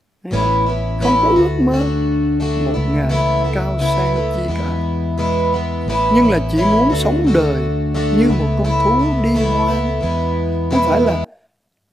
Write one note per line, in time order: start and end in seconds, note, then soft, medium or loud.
0.31 1.35 A1 medium
0.31 0.67 A2 medium
0.31 0.67 E3 medium
0.31 0.67 B3 medium
0.31 0.67 C#4 medium
0.31 0.65 E4 medium
0.66 1.01 B3 soft
0.66 1.01 C#4 soft
0.66 1.01 E4 soft
1.00 1.36 A2 medium
1.00 1.36 E3 medium
1.00 1.37 B3 medium
1.00 1.37 C#4 medium
1.00 1.36 E4 medium
1.36 2.73 D2 medium
1.36 1.71 A3 soft
1.36 1.72 D4 soft
1.36 1.71 F#4 medium
1.71 2.39 D3 medium
1.71 2.39 A3 medium
1.71 2.40 D4 medium
1.71 2.41 F#4 medium
2.40 2.75 D3 medium
2.40 2.75 A3 medium
2.40 2.75 D4 medium
2.40 2.73 F#4 medium
2.74 4.46 C#2 medium
2.74 3.09 A3 soft
2.74 3.09 B3 soft
2.74 3.09 E4 soft
3.09 3.44 C#3 medium
3.09 3.44 E3 medium
3.09 3.45 A3 medium
3.09 3.45 B3 medium
3.09 3.43 E4 medium
3.44 3.79 A3 soft
3.44 3.80 B3 soft
3.44 3.79 E4 soft
3.79 4.14 C#3 medium
3.79 4.14 E3 medium
3.79 4.14 A3 medium
3.79 4.14 B3 medium
3.79 4.13 E4 loud
4.14 4.49 A3 soft
4.14 4.49 B3 soft
4.14 4.49 E4 soft
4.48 5.84 E2 medium
4.48 5.17 E3 medium
4.48 5.18 G#3 medium
4.48 5.18 B3 medium
4.48 5.18 E4 medium
5.18 5.52 E2 medium
5.18 5.52 B2 medium
5.18 5.53 E3 medium
5.18 5.53 G#3 medium
5.18 5.53 B3 medium
5.18 5.51 E4 medium
5.52 5.89 G#3 soft
5.52 5.88 B3 medium
5.52 5.87 E4 soft
5.56 5.88 E3 soft
5.87 6.89 A1 medium
5.87 6.22 A2 medium
5.87 6.23 E3 medium
5.87 6.23 B3 medium
5.87 6.23 C#4 medium
5.87 6.20 E4 medium
6.22 6.56 B3 soft
6.22 6.57 C#4 soft
6.22 6.56 E4 medium
6.56 6.91 A2 medium
6.56 6.91 E3 medium
6.56 6.92 B3 medium
6.56 6.91 C#4 medium
6.56 6.89 E4 medium
6.90 8.27 D2 medium
6.90 7.25 A3 soft
6.90 7.26 D4 soft
6.90 7.25 F#4 medium
7.24 7.93 D3 medium
7.24 7.94 A3 medium
7.24 7.95 D4 medium
7.24 7.95 F#4 medium
7.94 8.29 D3 medium
7.94 8.30 A3 medium
7.94 8.30 D4 medium
7.94 8.29 F#4 medium
8.29 9.99 C#2 medium
8.29 8.64 A3 soft
8.29 8.64 B3 soft
8.29 8.64 E4 medium
8.64 8.99 C#3 medium
8.64 8.99 E3 medium
8.64 8.99 A3 medium
8.64 8.99 B3 medium
8.64 8.98 E4 medium
8.99 9.34 A3 soft
8.99 9.34 B3 soft
8.99 9.34 E4 medium
9.34 9.69 C#3 medium
9.34 9.69 E3 medium
9.34 9.69 A3 medium
9.34 9.69 B3 medium
9.34 9.67 E4 medium
9.68 10.02 A3 soft
9.68 10.02 B3 medium
9.68 10.03 E4 medium
10.01 11.24 E2 medium
10.01 10.70 E3 medium
10.01 10.71 G#3 medium
10.01 10.71 B3 medium
10.01 10.71 E4 medium
10.71 11.06 E2 medium
10.71 11.06 B2 medium
10.71 11.06 E3 medium
10.71 11.07 G#3 medium
10.71 11.06 B3 medium
10.71 11.05 E4 medium
11.06 11.24 E3 soft
11.06 11.24 G#3 soft
11.06 11.24 B3 medium
11.06 11.24 E4 medium